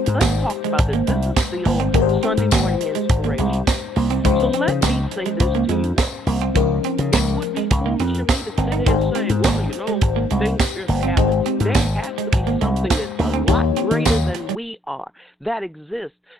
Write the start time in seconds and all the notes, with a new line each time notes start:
Already playing: G#3 D#4 G4 C5
0.06 G#2, muted clean electric guitar stroke, closed hi-hat
0.21 G#1 A#3, kick, snare, closed hi-hat, tambourine
0.50 muted clean electric guitar stroke, closed hi-hat
0.64 G#3, closed hi-hat
0.79 G#1, muted clean electric guitar stroke, kick, closed hi-hat
0.93 A#3, closed hi-hat
1.07 C2 G#3, closed hi-hat
1.23 closed hi-hat
1.36 muted clean electric guitar stroke, kick, snare, closed hi-hat, tambourine
1.65 G1 A#3, open hi-hat
1.80 C4, closed hi-hat
1.94 G#1 G#3 D#4 G4 A#4, kick, closed hi-hat
2.02 C5
2.09 closed hi-hat
2.23 C4, closed hi-hat
2.37 G#2, muted clean electric guitar stroke, closed hi-hat
2.51 G#1 A#3, kick, snare, closed hi-hat, tambourine
2.81 muted clean electric guitar stroke, closed hi-hat
2.95 G#3, closed hi-hat
3.09 G#1, muted clean electric guitar stroke, kick, closed hi-hat
3.24 A#3, closed hi-hat
3.38 C2 G#3, closed hi-hat
3.53 closed hi-hat
3.67 muted clean electric guitar stroke, kick, snare, closed hi-hat, tambourine
3.96 C2 A#3, open hi-hat
4.10 C4, closed hi-hat
4.24 C#2 D#3 G#3 C#4 D#4 C5, kick, closed hi-hat
4.31 F3
4.40 closed hi-hat
4.53 C4, closed hi-hat
4.68 C#3, muted clean electric guitar stroke, closed hi-hat
4.82 C#2 A#3, kick, snare, closed hi-hat, tambourine
5.11 muted clean electric guitar stroke, closed hi-hat
5.26 G#3, closed hi-hat
5.40 C#2, muted clean electric guitar stroke, kick, closed hi-hat
5.54 A#3, closed hi-hat
5.69 F2 G#3, closed hi-hat
5.84 closed hi-hat
5.98 muted clean electric guitar stroke, kick, snare, closed hi-hat, tambourine
6.26 C2 A#3, open hi-hat
6.41 C4, closed hi-hat
6.55 C#2 F3 G#3 C#4 D#4 A#4, kick, closed hi-hat
6.84 C4, closed hi-hat
6.98 C#3, muted clean electric guitar stroke, closed hi-hat
7.13 C#2 A#3, kick, snare, closed hi-hat, tambourine
7.28 closed hi-hat
7.42 muted clean electric guitar stroke, closed hi-hat
7.56 G#3, closed hi-hat
7.71 C#2, muted clean electric guitar stroke, kick, closed hi-hat
7.86 A#3
8.00 F2 C4, closed hi-hat
8.15 closed hi-hat
8.29 muted clean electric guitar stroke, kick, snare, closed hi-hat, tambourine
8.57 G1 C4, closed hi-hat
8.72 D#4, closed hi-hat
8.86 G#1 G#3 D#4 G4 C5, kick, closed hi-hat
9.01 closed hi-hat
9.15 C4, closed hi-hat
9.30 G#2, muted clean electric guitar stroke, closed hi-hat
9.44 G#1 A#3, kick, snare, closed hi-hat, tambourine
9.73 muted clean electric guitar stroke, closed hi-hat
9.87 G#3, closed hi-hat
10.01 G#1, muted clean electric guitar stroke, kick, closed hi-hat
10.16 A#3
10.31 C2 G#3, closed hi-hat
10.46 closed hi-hat
10.60 muted clean electric guitar stroke, kick, snare, closed hi-hat, tambourine
10.88 G1 A#3, open hi-hat
11.03 C4, closed hi-hat
11.17 G#1 G#3 D#4 G4 C5, kick, closed hi-hat
11.32 closed hi-hat
11.46 C4, closed hi-hat
11.60 G#2, muted clean electric guitar stroke, closed hi-hat
11.75 G#1 A#3, kick, snare, closed hi-hat, tambourine
12.04 muted clean electric guitar stroke, closed hi-hat
12.18 G#3, closed hi-hat
12.32 G#1, muted clean electric guitar stroke, kick, closed hi-hat
12.47 A#3, closed hi-hat
12.61 C2 G#3, closed hi-hat
12.76 closed hi-hat
12.90 muted clean electric guitar stroke, kick, snare, closed hi-hat, tambourine
13.19 D2 A#3, open hi-hat
13.34 C4, closed hi-hat
13.47 D#2 G3 A#3 D#4 G4 C#5, kick, closed hi-hat
13.76 C4, closed hi-hat
13.91 D#3, muted clean electric guitar stroke, closed hi-hat
14.05 D#2 A#3, kick, snare, closed hi-hat, tambourine
14.34 muted clean electric guitar stroke, closed hi-hat
14.49 G3, closed hi-hat